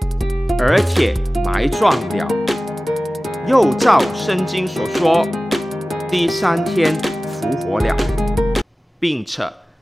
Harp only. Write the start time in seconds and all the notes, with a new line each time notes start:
1.73 F2
1.91 D#3
2.10 G#3
2.29 C4
2.48 F2
2.68 D#3
2.87 F2
3.24 F2
3.43 D#3
3.62 G#3
3.81 C4
4.00 F2
4.19 D#3
4.38 F2
4.76 F2
4.95 D#3
5.14 G#3
5.33 C4
5.52 F2
5.71 D#3
5.90 F2
6.28 F2
6.47 D#3
6.66 G#3
6.85 C4
7.04 F2
7.23 D#3
7.42 F2
7.80 F2
7.99 D#3
8.18 G#3
8.37 C4
8.56 F2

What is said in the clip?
而且埋葬了，又照圣经所说，第三天复活了，并且